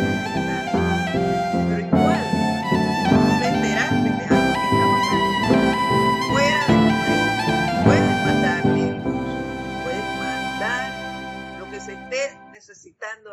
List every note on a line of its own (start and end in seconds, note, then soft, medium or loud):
0.00 0.12 G1 medium
0.00 0.11 G2 medium
0.00 0.11 E3 soft
0.00 0.11 G3 soft
0.00 0.11 C4 soft
0.00 0.12 G4 soft
0.00 0.28 G5 medium
0.26 0.39 A5 medium
0.34 0.51 C2 medium
0.34 0.51 C3 medium
0.34 0.51 E3 soft
0.34 0.51 G3 soft
0.34 0.51 C4 soft
0.34 0.51 G4 soft
0.34 0.69 G5 medium
0.67 0.79 F5 medium
0.73 0.91 F2 medium
0.73 0.91 F3 medium
0.73 0.91 G3 medium
0.73 0.91 C4 medium
0.73 0.91 G4 medium
0.73 1.09 G5 medium
1.07 1.18 E5 medium
1.13 1.30 C2 medium
1.13 1.31 C3 medium
1.13 1.30 F3 soft
1.13 1.31 G3 soft
1.13 1.31 C4 soft
1.13 1.31 G4 medium
1.13 1.75 F5 medium
1.53 1.70 F2 medium
1.53 1.70 F3 medium
1.53 1.70 G3 soft
1.53 1.70 C4 soft
1.53 1.70 G4 medium
1.92 2.10 F#2 medium
1.92 2.09 D3 medium
1.92 2.09 F#3 medium
1.92 2.10 A3 medium
1.92 2.10 C4 medium
1.92 2.10 F#4 medium
1.96 2.17 F#5 medium
2.15 2.63 A5 medium
2.32 2.49 F#2 medium
2.32 2.49 D3 soft
2.32 2.49 F#3 medium
2.32 2.49 A3 soft
2.32 2.49 C4 soft
2.32 2.49 F#4 soft
2.65 2.77 B5 medium
2.71 2.88 F#2 medium
2.71 2.88 D3 soft
2.71 2.88 F#3 medium
2.71 2.88 A3 soft
2.71 2.88 C4 soft
2.71 2.88 F#4 medium
2.75 3.07 A5 medium
2.96 3.02 E2 medium
3.02 3.07 F2 medium
3.02 3.17 G5 medium
3.06 3.12 F#2 medium
3.11 3.28 G1 medium
3.11 3.28 G2 medium
3.11 3.28 D3 medium
3.11 3.28 A3 medium
3.11 3.28 B3 medium
3.11 3.28 G4 medium
3.15 3.46 A5 loud
3.45 3.56 F5 medium
3.50 3.68 D2 medium
3.50 3.68 D3 medium
3.50 3.68 A3 soft
3.50 3.68 B3 soft
3.50 3.68 G4 medium
3.54 4.13 G5 medium
3.90 4.08 G1 medium
3.90 4.08 G2 medium
3.90 4.07 D3 soft
3.90 4.08 A3 soft
3.90 4.08 B3 soft
3.90 4.08 G4 soft
4.30 4.47 C2 medium
4.30 4.48 C3 medium
4.30 4.47 E3 medium
4.30 4.47 G3 medium
4.30 4.48 G3 medium
4.30 4.48 C4 medium
4.30 4.48 E4 medium
4.30 4.48 G4 medium
4.30 4.56 G5 loud
4.54 5.05 B5 loud
4.71 4.88 G1 medium
4.71 4.88 G2 medium
4.71 4.88 E3 soft
4.71 4.88 G3 soft
4.71 4.88 G3 medium
4.71 4.88 C4 soft
4.71 4.88 E4 medium
4.71 4.88 G4 medium
5.03 5.14 C6 medium
5.11 5.28 C2 medium
5.11 5.28 C3 medium
5.11 5.28 E3 soft
5.11 5.28 G3 soft
5.11 5.28 C4 soft
5.11 5.28 E4 medium
5.11 5.28 G4 medium
5.11 5.45 B5 loud
5.36 5.41 A1 medium
5.41 5.46 A#1 medium
5.41 5.55 A5 medium
5.45 5.50 B1 medium
5.50 5.67 C2 medium
5.50 5.67 C3 medium
5.50 5.67 E3 medium
5.50 5.67 A3 medium
5.50 5.67 C4 medium
5.50 5.67 G4 medium
5.54 5.75 G5 loud
5.74 6.23 B5 loud
5.89 6.06 C2 medium
5.89 6.07 C3 medium
5.89 6.06 E3 soft
5.89 6.07 A3 soft
5.89 6.07 C4 soft
5.89 6.07 C4 medium
5.89 6.07 G4 medium
6.22 6.31 C6 medium
6.29 6.46 C2 medium
6.29 6.46 C3 medium
6.29 6.46 C3 soft
6.29 6.46 E3 soft
6.29 6.46 A3 soft
6.29 6.46 C4 soft
6.29 6.46 G4 medium
6.29 6.63 B5 loud
6.62 6.71 A5 medium
6.68 6.85 D2 medium
6.68 6.85 D3 loud
6.68 6.85 E3 medium
6.68 6.85 F3 medium
6.68 6.85 A3 medium
6.68 6.85 D4 medium
6.68 6.85 E4 medium
6.68 6.85 F4 medium
6.68 6.91 E5 loud
6.90 7.41 G5 loud
7.07 7.24 A1 medium
7.07 7.24 A2 medium
7.07 7.24 E3 medium
7.07 7.24 F3 medium
7.07 7.24 A3 soft
7.07 7.24 D4 soft
7.07 7.25 D4 medium
7.07 7.25 E4 medium
7.07 7.24 F4 medium
7.40 7.51 A5 medium
7.46 7.64 D2 medium
7.46 7.64 D3 medium
7.46 7.63 E3 soft
7.46 7.64 F3 medium
7.46 7.63 A3 soft
7.46 7.64 D4 soft
7.46 7.64 E4 medium
7.46 7.64 F4 medium
7.46 7.70 G5 loud
7.68 7.77 E2 medium
7.68 7.87 F5 medium
7.76 7.81 F2 medium
7.82 8.03 G1 medium
7.82 7.87 F#2 medium
7.82 8.02 D3 medium
7.82 8.03 G3 medium
7.82 8.03 B3 medium
7.82 8.03 G4 medium
7.86 8.03 G2 medium
7.86 8.03 G3 medium
7.86 8.03 B3 medium
7.86 8.03 D4 medium
7.86 8.82 G5 loud
8.25 8.42 D2 medium
8.25 8.42 D3 medium
8.25 8.42 G3 soft
8.25 8.42 G3 medium
8.25 8.42 B3 soft
8.25 8.43 B3 medium
8.25 8.43 D4 medium
8.25 8.42 G4 medium
8.64 8.82 G1 medium
8.64 8.82 G2 medium
8.64 8.82 D3 medium
8.64 8.82 G3 soft
8.64 8.82 G3 medium
8.64 8.82 B3 soft
8.64 8.83 B3 soft
8.64 8.83 D4 medium
8.64 8.82 G4 medium
9.05 12.01 C2 medium
9.05 12.01 G3 medium
9.05 12.01 C4 soft
9.05 12.02 C4 medium
9.05 12.01 E4 medium
9.05 12.01 G4 medium
9.05 12.01 G5 medium